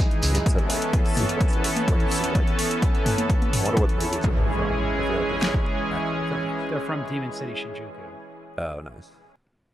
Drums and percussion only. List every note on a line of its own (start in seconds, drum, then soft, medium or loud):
0.11 closed hi-hat soft
0.23 open hi-hat medium
0.23 shekere loud
0.35 closed hi-hat medium
0.35 shekere soft
0.46 kick loud
0.46 closed hi-hat soft
0.58 closed hi-hat soft
0.70 open hi-hat loud
0.82 closed hi-hat medium
0.93 kick loud
0.93 closed hi-hat medium
1.06 closed hi-hat soft
1.17 mid tom medium
1.17 open hi-hat medium
1.17 high conga medium
1.29 closed hi-hat soft
1.41 kick loud
1.41 closed hi-hat soft
1.53 closed hi-hat soft
1.64 open hi-hat loud
1.76 closed hi-hat soft
1.76 high conga medium
1.88 kick loud
1.88 closed hi-hat soft
2.00 closed hi-hat soft
2.11 open hi-hat medium
2.24 closed hi-hat soft
2.35 kick loud
2.35 closed hi-hat soft
2.47 closed hi-hat soft
2.59 open hi-hat loud
2.71 closed hi-hat soft
2.82 kick loud
2.82 closed hi-hat soft
2.95 closed hi-hat soft
3.06 mid tom medium
3.06 open hi-hat medium
3.06 high conga medium
3.18 closed hi-hat soft
3.18 high conga medium
3.30 kick loud
3.30 closed hi-hat soft
3.42 closed hi-hat soft
3.42 high conga medium
3.53 mid tom medium
3.53 open hi-hat loud
3.66 closed hi-hat soft
3.77 kick loud
3.77 closed hi-hat soft
3.89 closed hi-hat soft
4.00 open hi-hat medium
4.13 closed hi-hat soft
4.24 kick loud
5.42 snare medium
5.54 kick medium